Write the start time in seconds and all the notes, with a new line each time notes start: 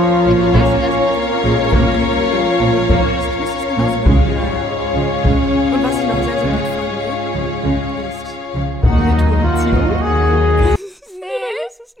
Already playing: F3 C#4 F4 A#4 C#5 F5
0.25 A#1 A#2 F3
0.54 A#1 A#2 A#3 C#4 C#5, taiko
1.14 A#3 A#4
1.43 A#1 A#2 F3 G#3 G#4
1.60 G#3 G#4
1.72 A#1 A#2 A#3 A#4, taiko
2.31 F3 F4
2.60 A#1 A#2 F3
2.89 A#1 A#2 A#3, taiko
3.77 A#1 A#2 F3
4.05 C#2 G#2 C#3 G#3 C#4 F4 G#4 C#5 F5, taiko
4.94 C#2 C#3 F3
5.24 C#2 C#3 G#3 C#4, taiko
5.83 B2 B3
6.14 C#2 C#3 F3
6.28 A#2 A#3
6.44 C#2 G#2 C#3 G#3
7.34 C#2 C#3 F3
7.63 C#2 C#3 G#3
8.54 C#2 C#3 F3
8.83 D#2 D#3 F#3 A#3 D#4 F#4 F#5, taiko
9.13 F#3 D#4 D#5
9.43 D#2 D#3 F4 F#4 F#5
9.72 F#3 D#4 D#5, taiko
9.88 F#4
10.02 D#2 D#3 F#4 G#4 F#5
10.31 F#3 D#4 D#5
10.60 D#2 D#3 F#4 F#5, taiko